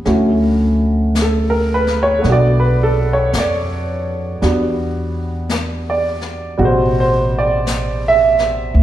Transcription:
0.05 2.20 D2 medium
0.05 2.17 A3 soft
0.05 2.24 C#4 soft
0.05 2.25 E4 soft
0.05 2.25 F#4 medium
0.05 brush sweep soft
0.05 snare soft
1.15 brush sweep soft
1.15 snare soft
1.15 hi-hat pedal soft
1.22 1.53 A4 medium
1.50 1.85 A#4 medium
1.74 1.98 B4 medium
1.87 snare soft
2.03 2.22 C#5 medium
2.19 4.39 A3 medium
2.19 4.41 B3 soft
2.24 3.29 B1 medium
2.24 4.41 D4 soft
2.24 brush sweep soft
2.24 snare soft
2.29 4.41 F#4 medium
2.29 2.63 D5 medium
2.60 2.95 B4 medium
2.83 3.07 A4 medium
3.13 3.32 C#5 medium
3.33 4.38 F2 medium
3.33 brush sweep soft
3.33 snare soft
3.33 hi-hat pedal medium
3.38 5.12 D5 medium
4.42 6.54 E2 medium
4.42 6.56 G3 soft
4.42 6.58 B3 soft
4.42 6.58 D4 soft
4.42 6.57 F#4 medium
4.42 brush sweep soft
4.42 snare soft
5.49 brush sweep soft
5.49 snare soft
5.49 hi-hat pedal soft
5.90 6.56 D5 medium
6.21 snare soft
6.58 8.70 A1 medium
6.58 8.74 B2 soft
6.58 8.74 C#3 soft
6.58 8.74 G3 medium
6.58 8.74 F#4 medium
6.58 brush sweep soft
6.65 6.97 C5 medium
7.00 7.32 C5 medium
7.39 8.03 D5 medium
7.67 brush sweep soft
7.67 snare soft
7.67 hi-hat pedal medium
8.08 8.82 E5 medium
8.39 snare soft
8.73 8.82 D2 medium
8.73 brush sweep soft

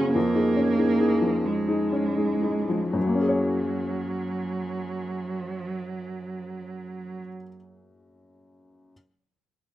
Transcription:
0.00 0.17 C#3 soft
0.00 0.17 A#3 soft
0.00 0.12 C#4 medium
0.00 0.18 F#4 soft
0.00 0.17 G#4 soft
0.13 0.35 F2 soft
0.13 1.47 A#3 medium
0.35 0.54 D#4 soft
0.35 0.55 G#4 soft
0.56 0.91 C#4 soft
0.78 0.98 D#4 soft
0.78 0.98 G#4 soft
1.00 1.20 D#4 soft
1.00 1.20 G#4 soft
1.21 1.97 F3 soft
1.46 2.95 G#3 soft
1.68 1.90 D#4 soft
1.68 1.90 G#4 soft
1.92 2.33 C#4 soft
2.17 2.40 D#4 soft
2.17 2.40 G#4 soft
2.41 2.66 D#4 soft
2.41 2.66 G#4 soft
2.69 2.95 F3 soft
2.93 7.21 F#2 soft
2.93 7.23 F#3 soft
3.00 7.28 F#3 soft
3.07 7.35 A#3 soft
3.15 7.42 C#4 soft
3.21 7.49 G#4 soft
3.29 7.56 C#5 soft

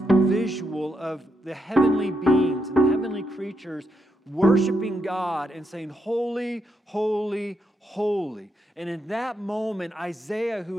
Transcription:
0.10 0.29 G3 medium
0.10 0.29 B3 medium
0.10 0.29 F#4 medium
1.76 1.95 C4 medium
1.76 1.95 D4 medium
1.76 1.96 F#4 loud
2.26 2.45 C4 medium
2.26 2.45 D4 medium
2.26 2.46 F#4 medium
2.76 2.95 C4 medium
2.76 2.95 D4 medium
2.76 2.95 F#4 medium
4.43 8.28 G3 medium
4.43 8.29 E4 medium
4.43 8.29 F#4 medium

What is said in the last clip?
visual of the heavenly beings and the heavenly creatures worshiping God and saying, Holy, holy, holy. And in that moment, Isaiah, who